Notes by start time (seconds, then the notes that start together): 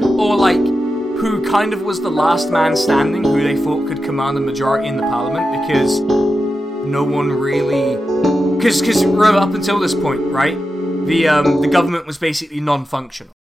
0.02 B3 D4 F#4 G4
0.38 B3 D4 F#4 A4
2.17 D5 F#5
2.53 B4 D5
2.72 G4 B4
2.88 A3 C#4 E4 G#4
3.24 A3 C#4 E4 G#4
4.67 E5
5.02 G#5
5.38 A5
5.74 A3 C#4 F#4 G#4
6.09 A3 C#4 F#4 G#4
7.53 G#4 B4
7.73 A4 C#5
8.08 F#4 A4
8.24 F#3 C#4 D4 F#4 A4
8.95 F#3 C#4 D4 F#4 G#4
11.44 C#4 D4 F#4 A4